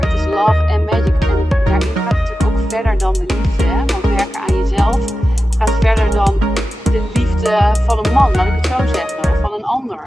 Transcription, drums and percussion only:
0.03 kick loud
1.07 kick medium
1.22 kick medium
1.51 kick medium
1.81 snare loud
1.81 clap medium
2.11 kick medium
2.41 kick loud
2.41 closed hi-hat medium
2.70 closed hi-hat medium
3.00 closed hi-hat medium
3.15 closed hi-hat soft
3.30 snare loud
3.30 clap medium
3.30 closed hi-hat medium
3.45 kick medium
3.59 kick medium
3.59 closed hi-hat medium
3.89 snare loud
3.89 clap medium
3.89 closed hi-hat medium
4.19 snare medium
4.19 closed hi-hat medium
4.34 closed hi-hat soft
4.49 kick medium
4.49 closed hi-hat medium
4.78 kick loud
4.78 closed hi-hat medium
4.93 closed hi-hat medium
5.08 closed hi-hat medium
5.38 closed hi-hat medium
5.53 closed hi-hat soft
5.67 closed hi-hat medium
5.82 kick medium
5.97 kick medium
5.97 closed hi-hat medium
6.12 closed hi-hat soft
6.27 kick medium
6.27 closed hi-hat medium
6.57 cross-stick loud
6.57 snare loud
6.57 clap medium
6.57 closed hi-hat medium
6.71 closed hi-hat soft
6.86 kick medium
6.86 closed hi-hat medium
7.16 kick loud
7.16 closed hi-hat medium
7.46 closed hi-hat medium
7.75 closed hi-hat medium
7.90 closed hi-hat soft
8.05 snare loud
8.05 clap medium
8.05 closed hi-hat medium
8.20 kick medium
8.35 kick medium
8.35 closed hi-hat medium
8.64 snare loud
8.64 clap medium
8.64 closed hi-hat medium
8.94 snare medium
8.94 closed hi-hat medium
9.09 closed hi-hat soft
9.24 kick medium
9.24 closed hi-hat medium

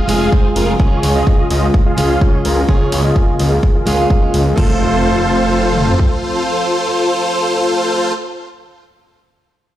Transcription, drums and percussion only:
0.09 open hi-hat loud
0.32 kick loud
0.56 open hi-hat medium
0.80 kick loud
1.03 open hi-hat loud
1.27 kick loud
1.51 open hi-hat medium
1.74 kick loud
1.98 open hi-hat loud
2.21 kick loud
2.45 open hi-hat medium
2.69 kick loud
2.92 open hi-hat loud
3.16 kick loud
3.39 open hi-hat medium
3.63 kick loud
3.87 open hi-hat loud
4.10 kick loud
4.34 open hi-hat medium
4.58 kick loud
4.58 crash medium
5.76 mid tom medium
5.88 floor tom medium
5.99 kick medium

